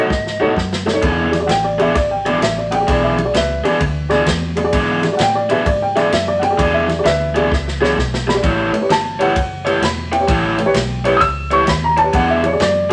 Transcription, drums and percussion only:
0.10 kick, snare
0.27 snare
0.56 kick, snare
0.73 snare
0.88 snare
1.02 kick, ride
1.33 snare, ride
1.49 snare, ride
1.79 ride
1.95 kick, snare, ride
2.26 ride
2.42 snare, ride
2.72 ride
2.88 kick, ride
3.18 ride
3.34 snare, ride
3.65 ride
3.80 kick, ride
4.11 snare, ride
4.26 kick, snare, ride
4.57 ride
4.73 kick, ride
5.03 snare, ride
5.19 snare, ride
5.49 ride
5.66 kick, ride
5.96 snare, ride
6.12 snare, ride
6.43 ride
6.59 kick, ride
6.89 snare, ride
7.05 snare, ride
7.36 ride
7.52 kick, snare
7.68 snare
7.84 snare
7.98 kick, snare
8.14 snare
8.29 snare
8.44 kick, ride
8.74 ride
8.90 snare, ride
9.20 ride
9.36 kick, ride
9.66 ride
9.83 snare, ride
10.13 ride
10.28 kick, ride
10.58 ride
10.74 snare, ride
11.05 ride
11.21 kick, snare, ride
11.51 ride
11.67 kick, snare, ride
11.97 ride
12.13 kick, ride
12.44 ride
12.60 snare, ride

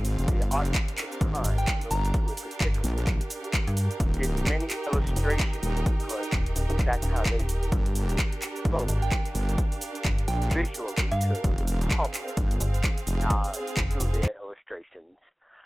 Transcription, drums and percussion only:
0.05 open hi-hat, cabasa
0.19 closed hi-hat, cabasa
0.28 kick, closed hi-hat, cabasa
0.42 closed hi-hat
0.51 open hi-hat, cabasa
0.65 closed hi-hat, cabasa
0.74 kick, clap, closed hi-hat, cabasa
0.88 closed hi-hat
0.98 clap, open hi-hat, cabasa
1.12 cabasa
1.21 kick, closed hi-hat, cabasa
1.35 closed hi-hat, cabasa
1.44 open hi-hat, cabasa
1.58 closed hi-hat, cabasa
1.68 kick, clap, closed hi-hat, cabasa
1.81 closed hi-hat, cabasa
1.91 open hi-hat, cabasa
2.05 closed hi-hat, cabasa
2.14 kick, closed hi-hat, cabasa
2.28 open hi-hat, cabasa
2.37 open hi-hat, cabasa
2.51 closed hi-hat, cabasa
2.61 kick, clap, closed hi-hat, cabasa
2.74 closed hi-hat
2.84 open hi-hat, cabasa
2.98 closed hi-hat, cabasa
3.07 kick, clap, closed hi-hat, cabasa
3.21 closed hi-hat, cabasa
3.30 open hi-hat, cabasa
3.44 closed hi-hat, cabasa
3.54 kick, clap, closed hi-hat, cabasa
3.67 closed hi-hat, cabasa
3.77 open hi-hat, cabasa
3.91 closed hi-hat, cabasa
4.00 kick, closed hi-hat, cabasa
4.14 closed hi-hat
4.23 open hi-hat, cabasa
4.37 closed hi-hat, cabasa
4.47 kick, clap, closed hi-hat, cabasa
4.60 closed hi-hat
4.70 clap, open hi-hat, cabasa
4.84 cabasa
4.93 kick, closed hi-hat, cabasa
5.07 closed hi-hat, cabasa
5.16 open hi-hat, cabasa
5.30 closed hi-hat, cabasa
5.40 kick, clap, closed hi-hat, cabasa
5.53 closed hi-hat, cabasa
5.63 open hi-hat, cabasa
5.77 closed hi-hat, cabasa
5.86 kick, closed hi-hat, cabasa
6.00 open hi-hat, cabasa
6.09 open hi-hat, cabasa
6.23 closed hi-hat, cabasa
6.33 kick, clap, closed hi-hat, cabasa
6.46 closed hi-hat
6.56 open hi-hat, cabasa
6.70 closed hi-hat, cabasa
6.79 kick, clap, closed hi-hat, cabasa
6.93 closed hi-hat, cabasa
7.02 open hi-hat, cabasa
7.16 closed hi-hat, cabasa
7.26 kick, clap, closed hi-hat, cabasa
7.39 closed hi-hat, cabasa
7.49 open hi-hat, cabasa
7.63 closed hi-hat, cabasa
7.72 kick, closed hi-hat, cabasa
7.86 closed hi-hat
7.95 open hi-hat, cabasa
8.09 closed hi-hat, cabasa
8.19 kick, clap, closed hi-hat, cabasa
8.32 closed hi-hat
8.42 clap, open hi-hat, cabasa
8.56 cabasa
8.65 kick, closed hi-hat, cabasa
8.79 closed hi-hat, cabasa
8.88 open hi-hat, cabasa
9.02 closed hi-hat, cabasa
9.12 kick, clap, closed hi-hat, cabasa
9.26 closed hi-hat, cabasa
9.35 open hi-hat, cabasa
9.49 closed hi-hat, cabasa
9.58 kick, closed hi-hat, cabasa
9.72 open hi-hat, cabasa
9.81 open hi-hat, cabasa
9.95 closed hi-hat, cabasa
10.05 kick, clap, closed hi-hat, cabasa
10.18 closed hi-hat
10.28 open hi-hat, cabasa
10.42 closed hi-hat, cabasa
10.51 kick, clap, closed hi-hat, cabasa
10.65 closed hi-hat, cabasa
10.74 open hi-hat, cabasa
10.88 closed hi-hat, cabasa
10.98 kick, clap, closed hi-hat, cabasa
11.12 closed hi-hat, cabasa
11.21 open hi-hat, cabasa
11.35 closed hi-hat, cabasa
11.44 kick, closed hi-hat, cabasa
11.58 closed hi-hat
11.67 open hi-hat, cabasa
11.81 closed hi-hat, cabasa
11.91 kick, clap, closed hi-hat, cabasa
12.05 closed hi-hat
12.14 clap, open hi-hat, cabasa
12.28 cabasa
12.37 kick, closed hi-hat, cabasa
12.51 closed hi-hat, cabasa
12.60 open hi-hat, cabasa
12.74 closed hi-hat, cabasa
12.84 kick, clap, closed hi-hat, cabasa
12.98 closed hi-hat, cabasa
13.07 open hi-hat, cabasa
13.21 closed hi-hat, cabasa
13.30 kick, closed hi-hat, cabasa
13.44 open hi-hat, cabasa
13.54 open hi-hat, cabasa
13.67 closed hi-hat, cabasa
13.77 kick, clap, closed hi-hat, cabasa
13.91 closed hi-hat, cabasa
14.00 open hi-hat, cabasa
14.14 closed hi-hat, cabasa
14.23 kick, clap, closed hi-hat, cabasa

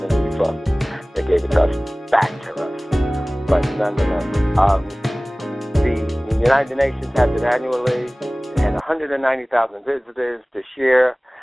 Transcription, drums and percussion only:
0.10 kick, closed hi-hat, shaker
0.31 closed hi-hat, shaker
0.45 closed hi-hat
0.66 kick, closed hi-hat, shaker
0.80 snare, closed hi-hat, shaker
1.02 shaker
1.16 closed hi-hat
1.37 closed hi-hat, shaker
1.52 kick, closed hi-hat, shaker
1.73 closed hi-hat, shaker
1.87 closed hi-hat, shaker
2.08 closed hi-hat, shaker
2.22 snare, closed hi-hat, shaker
2.43 closed hi-hat, shaker
2.57 closed hi-hat
2.79 closed hi-hat, shaker
2.92 kick, closed hi-hat, shaker
3.13 closed hi-hat, shaker
3.27 closed hi-hat
3.48 kick, closed hi-hat, shaker
3.63 snare, closed hi-hat, shaker
3.85 shaker
3.98 kick, closed hi-hat
4.20 closed hi-hat, shaker
4.34 kick, closed hi-hat, shaker
4.55 kick, closed hi-hat, shaker
4.67 kick, closed hi-hat, shaker
4.90 closed hi-hat, shaker
5.04 snare, closed hi-hat, shaker
5.25 closed hi-hat, shaker
5.40 closed hi-hat
5.61 closed hi-hat, shaker
5.75 kick, closed hi-hat, shaker
5.96 closed hi-hat, shaker
6.09 closed hi-hat
6.30 kick, closed hi-hat, shaker
6.45 snare, closed hi-hat, shaker
6.67 shaker
6.81 closed hi-hat
7.02 closed hi-hat, shaker
7.16 kick, closed hi-hat, shaker
7.37 closed hi-hat, shaker
7.52 closed hi-hat, shaker
7.72 closed hi-hat, shaker
7.86 snare, closed hi-hat, shaker
8.08 closed hi-hat, shaker
8.22 closed hi-hat
8.43 closed hi-hat, shaker
8.57 kick, closed hi-hat, shaker
8.78 shaker

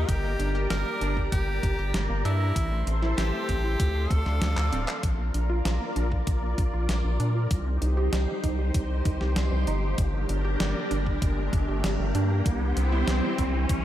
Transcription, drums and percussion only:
0.09 kick, closed hi-hat
0.40 closed hi-hat
0.70 snare, closed hi-hat
1.01 closed hi-hat
1.17 kick
1.32 kick, closed hi-hat
1.63 kick, closed hi-hat
1.94 snare, closed hi-hat
2.25 closed hi-hat
2.56 kick, closed hi-hat
2.87 closed hi-hat
3.03 snare
3.18 snare, closed hi-hat
3.49 kick, closed hi-hat
3.80 kick, closed hi-hat
4.11 kick, closed hi-hat
4.26 snare
4.42 snare, closed hi-hat
4.57 clap
4.73 closed hi-hat
4.88 clap
5.03 kick, closed hi-hat
5.34 closed hi-hat
5.65 snare, closed hi-hat
5.96 closed hi-hat
6.12 kick
6.27 kick, closed hi-hat
6.58 kick, closed hi-hat
6.89 snare, closed hi-hat
7.20 closed hi-hat
7.51 kick, closed hi-hat
7.82 closed hi-hat
8.13 snare, closed hi-hat
8.44 kick, closed hi-hat
8.74 kick, closed hi-hat
9.05 kick, closed hi-hat
9.21 snare
9.36 snare, closed hi-hat
9.67 closed hi-hat
9.98 kick, closed hi-hat
10.29 closed hi-hat
10.60 snare, closed hi-hat
10.91 closed hi-hat
11.07 kick
11.22 kick, closed hi-hat
11.53 kick, closed hi-hat
11.84 snare, closed hi-hat
12.15 closed hi-hat
12.46 kick, closed hi-hat
12.77 closed hi-hat
13.08 snare, closed hi-hat
13.38 kick, closed hi-hat
13.69 kick, closed hi-hat

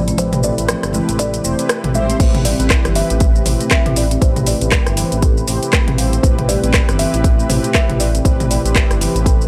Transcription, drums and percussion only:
0.08 closed hi-hat, high conga, shaker
0.18 kick, closed hi-hat, low conga, shaker
0.33 closed hi-hat, mid tom, shaker
0.43 high conga, shaker
0.58 closed hi-hat, shaker
0.69 kick, cross-stick, closed hi-hat, low conga, shaker
0.83 cross-stick, closed hi-hat, shaker
0.93 high conga, shaker
1.09 closed hi-hat, shaker
1.19 kick, closed hi-hat, high conga, shaker
1.34 closed hi-hat, shaker
1.44 shaker
1.59 closed hi-hat, shaker
1.69 kick, cross-stick, closed hi-hat, shaker
1.84 closed hi-hat, mid tom
1.94 high conga, shaker
2.10 closed hi-hat, shaker
2.20 kick, closed hi-hat, crash, shaker
2.35 closed hi-hat, mid tom
2.45 open hi-hat, shaker
2.60 closed hi-hat, shaker
2.70 kick, cross-stick, clap, closed hi-hat, shaker
2.85 cross-stick, closed hi-hat, shaker
2.95 open hi-hat, shaker
3.10 closed hi-hat, shaker
3.20 kick, closed hi-hat, shaker
3.35 shaker
3.46 mid tom, open hi-hat, shaker
3.61 closed hi-hat, shaker
3.71 kick, cross-stick, clap, closed hi-hat, shaker
3.86 closed hi-hat, mid tom
3.96 open hi-hat, shaker
4.11 closed hi-hat, shaker
4.22 kick, closed hi-hat, shaker
4.36 closed hi-hat, mid tom, shaker
4.47 open hi-hat, shaker
4.61 closed hi-hat, shaker
4.72 kick, cross-stick, clap, closed hi-hat, shaker
4.87 cross-stick, closed hi-hat, shaker
4.97 open hi-hat, shaker
5.12 closed hi-hat, shaker
5.22 kick, closed hi-hat, shaker
5.37 shaker
5.48 open hi-hat, shaker
5.63 closed hi-hat, shaker
5.73 kick, cross-stick, clap, closed hi-hat, shaker
5.88 closed hi-hat, mid tom
5.98 open hi-hat, shaker
6.13 closed hi-hat, shaker
6.23 kick, closed hi-hat, shaker
6.39 closed hi-hat, mid tom
6.49 open hi-hat, shaker
6.64 closed hi-hat, shaker
6.74 kick, cross-stick, clap, closed hi-hat, shaker
6.89 cross-stick, closed hi-hat, shaker
6.99 open hi-hat, shaker
7.14 closed hi-hat, shaker
7.24 kick, closed hi-hat, shaker
7.39 shaker
7.50 mid tom, open hi-hat, shaker
7.64 closed hi-hat, shaker
7.75 kick, cross-stick, clap, closed hi-hat, shaker
7.90 closed hi-hat, mid tom
8.00 open hi-hat, shaker
8.15 closed hi-hat, shaker
8.25 kick, closed hi-hat, shaker
8.40 closed hi-hat, mid tom, shaker
8.51 open hi-hat, shaker
8.66 closed hi-hat, shaker
8.75 kick, cross-stick, clap, closed hi-hat, shaker
8.91 cross-stick, closed hi-hat, shaker
9.01 open hi-hat, shaker
9.16 closed hi-hat, shaker
9.26 kick, closed hi-hat, shaker
9.41 shaker

